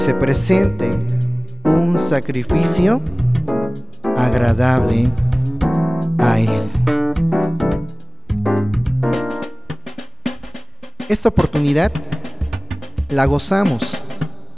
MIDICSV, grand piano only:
0, 0, Header, 1, 2, 480
1, 0, Start_track
1, 0, Tempo, 283420
1, 95, Time_signature, 4, 2, 24, 8
1, 24288, End_track
2, 0, Start_track
2, 0, Title_t, "Grand piano"
2, 0, Program_c, 0, 0
2, 0, Note_on_c, 0, 54, 65
2, 0, Note_on_c, 0, 59, 56
2, 0, Note_on_c, 0, 61, 58
2, 0, Note_on_c, 0, 63, 60
2, 0, Note_on_c, 0, 70, 69
2, 546, Note_off_c, 0, 54, 0
2, 547, Note_off_c, 0, 59, 0
2, 548, Note_off_c, 0, 61, 0
2, 551, Note_off_c, 0, 63, 0
2, 554, Note_off_c, 0, 70, 0
2, 870, Note_on_c, 0, 54, 53
2, 877, Note_on_c, 0, 59, 56
2, 877, Note_on_c, 0, 63, 52
2, 880, Note_on_c, 0, 61, 54
2, 884, Note_on_c, 0, 70, 67
2, 1042, Note_off_c, 0, 54, 0
2, 1045, Note_off_c, 0, 59, 0
2, 1045, Note_off_c, 0, 63, 0
2, 1047, Note_off_c, 0, 61, 0
2, 1049, Note_off_c, 0, 70, 0
2, 1340, Note_on_c, 0, 54, 52
2, 1340, Note_on_c, 0, 59, 46
2, 1346, Note_on_c, 0, 63, 48
2, 1349, Note_on_c, 0, 61, 51
2, 1349, Note_on_c, 0, 70, 56
2, 1517, Note_off_c, 0, 54, 0
2, 1517, Note_off_c, 0, 59, 0
2, 1520, Note_off_c, 0, 63, 0
2, 1521, Note_off_c, 0, 61, 0
2, 1522, Note_off_c, 0, 70, 0
2, 2790, Note_on_c, 0, 54, 62
2, 2795, Note_on_c, 0, 59, 60
2, 2797, Note_on_c, 0, 60, 58
2, 2801, Note_on_c, 0, 63, 56
2, 2806, Note_on_c, 0, 69, 67
2, 2963, Note_off_c, 0, 54, 0
2, 2965, Note_off_c, 0, 59, 0
2, 2966, Note_off_c, 0, 60, 0
2, 2968, Note_off_c, 0, 63, 0
2, 2971, Note_off_c, 0, 69, 0
2, 3285, Note_on_c, 0, 54, 58
2, 3291, Note_on_c, 0, 59, 53
2, 3292, Note_on_c, 0, 60, 51
2, 3293, Note_on_c, 0, 63, 49
2, 3297, Note_on_c, 0, 69, 62
2, 3451, Note_off_c, 0, 54, 0
2, 3453, Note_off_c, 0, 59, 0
2, 3454, Note_off_c, 0, 60, 0
2, 3455, Note_off_c, 0, 63, 0
2, 3456, Note_off_c, 0, 69, 0
2, 4236, Note_on_c, 0, 54, 58
2, 4236, Note_on_c, 0, 63, 51
2, 4238, Note_on_c, 0, 64, 51
2, 4246, Note_on_c, 0, 59, 49
2, 4246, Note_on_c, 0, 68, 66
2, 4868, Note_off_c, 0, 54, 0
2, 4868, Note_off_c, 0, 63, 0
2, 4868, Note_off_c, 0, 64, 0
2, 4872, Note_off_c, 0, 59, 0
2, 4873, Note_off_c, 0, 68, 0
2, 5888, Note_on_c, 0, 61, 59
2, 5890, Note_on_c, 0, 56, 61
2, 5890, Note_on_c, 0, 58, 54
2, 5892, Note_on_c, 0, 64, 56
2, 5896, Note_on_c, 0, 68, 65
2, 6131, Note_off_c, 0, 61, 0
2, 6132, Note_off_c, 0, 56, 0
2, 6132, Note_off_c, 0, 58, 0
2, 6133, Note_off_c, 0, 64, 0
2, 6135, Note_off_c, 0, 68, 0
2, 6840, Note_on_c, 0, 59, 51
2, 6846, Note_on_c, 0, 64, 59
2, 6848, Note_on_c, 0, 57, 61
2, 6851, Note_on_c, 0, 61, 53
2, 6852, Note_on_c, 0, 67, 66
2, 7539, Note_off_c, 0, 59, 0
2, 7542, Note_off_c, 0, 64, 0
2, 7543, Note_off_c, 0, 57, 0
2, 7544, Note_off_c, 0, 61, 0
2, 7545, Note_off_c, 0, 67, 0
2, 8086, Note_on_c, 0, 66, 59
2, 8088, Note_on_c, 0, 56, 58
2, 8088, Note_on_c, 0, 58, 50
2, 8088, Note_on_c, 0, 59, 53
2, 8092, Note_on_c, 0, 63, 53
2, 8252, Note_off_c, 0, 66, 0
2, 8253, Note_off_c, 0, 56, 0
2, 8253, Note_off_c, 0, 59, 0
2, 8254, Note_off_c, 0, 58, 0
2, 8255, Note_off_c, 0, 63, 0
2, 9509, Note_on_c, 0, 54, 58
2, 9510, Note_on_c, 0, 64, 55
2, 9513, Note_on_c, 0, 57, 59
2, 9517, Note_on_c, 0, 60, 58
2, 9525, Note_on_c, 0, 66, 67
2, 10144, Note_off_c, 0, 54, 0
2, 10144, Note_off_c, 0, 64, 0
2, 10146, Note_off_c, 0, 57, 0
2, 10148, Note_off_c, 0, 60, 0
2, 10152, Note_off_c, 0, 66, 0
2, 10481, Note_on_c, 0, 59, 62
2, 10482, Note_on_c, 0, 63, 57
2, 10484, Note_on_c, 0, 66, 78
2, 10486, Note_on_c, 0, 61, 57
2, 10488, Note_on_c, 0, 57, 69
2, 10649, Note_off_c, 0, 59, 0
2, 10650, Note_off_c, 0, 63, 0
2, 10651, Note_off_c, 0, 66, 0
2, 10652, Note_off_c, 0, 61, 0
2, 10653, Note_off_c, 0, 57, 0
2, 10959, Note_on_c, 0, 57, 61
2, 10961, Note_on_c, 0, 59, 51
2, 10961, Note_on_c, 0, 69, 61
2, 10967, Note_on_c, 0, 63, 51
2, 10969, Note_on_c, 0, 61, 57
2, 11129, Note_off_c, 0, 57, 0
2, 11130, Note_off_c, 0, 59, 0
2, 11130, Note_off_c, 0, 69, 0
2, 11133, Note_off_c, 0, 63, 0
2, 11134, Note_off_c, 0, 61, 0
2, 12393, Note_on_c, 0, 55, 70
2, 12402, Note_on_c, 0, 59, 62
2, 12402, Note_on_c, 0, 62, 66
2, 12403, Note_on_c, 0, 64, 62
2, 12404, Note_on_c, 0, 66, 78
2, 12565, Note_off_c, 0, 55, 0
2, 12570, Note_off_c, 0, 59, 0
2, 12570, Note_off_c, 0, 62, 0
2, 12570, Note_off_c, 0, 64, 0
2, 12571, Note_off_c, 0, 66, 0
2, 12872, Note_on_c, 0, 62, 59
2, 12872, Note_on_c, 0, 64, 54
2, 12872, Note_on_c, 0, 69, 72
2, 12877, Note_on_c, 0, 55, 59
2, 12878, Note_on_c, 0, 59, 54
2, 13044, Note_off_c, 0, 62, 0
2, 13044, Note_off_c, 0, 64, 0
2, 13044, Note_off_c, 0, 69, 0
2, 13047, Note_off_c, 0, 55, 0
2, 13048, Note_off_c, 0, 59, 0
2, 14318, Note_on_c, 0, 60, 61
2, 14321, Note_on_c, 0, 62, 63
2, 14323, Note_on_c, 0, 56, 68
2, 14328, Note_on_c, 0, 65, 59
2, 14330, Note_on_c, 0, 67, 75
2, 14487, Note_off_c, 0, 60, 0
2, 14489, Note_off_c, 0, 56, 0
2, 14489, Note_off_c, 0, 62, 0
2, 14492, Note_off_c, 0, 65, 0
2, 14493, Note_off_c, 0, 67, 0
2, 15288, Note_on_c, 0, 58, 65
2, 15290, Note_on_c, 0, 63, 55
2, 15292, Note_on_c, 0, 62, 60
2, 15293, Note_on_c, 0, 65, 59
2, 15300, Note_on_c, 0, 70, 73
2, 15912, Note_off_c, 0, 58, 0
2, 15913, Note_off_c, 0, 63, 0
2, 15914, Note_off_c, 0, 62, 0
2, 15915, Note_off_c, 0, 65, 0
2, 15918, Note_off_c, 0, 70, 0
2, 24288, End_track
0, 0, End_of_file